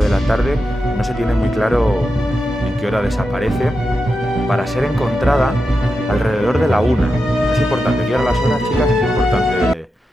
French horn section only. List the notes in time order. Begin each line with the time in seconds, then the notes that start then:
Already playing: D4
0.54 F#4
1.14 E4
1.71 D4
2.89 B3
3.47 G4
3.75 F#4
4.04 G4
4.64 D4
5.23 E4
5.51 D4
6.13 C4
6.39 B3
7.00 D#4
8.15 B4
8.72 A4
9.02 F#4
9.60 E4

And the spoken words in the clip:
de la tarde, no se tiene muy claro en qué hora desaparece, para ser encontrada alrededor de la 1, es importante, aquí ahora las horas, chicas, es importante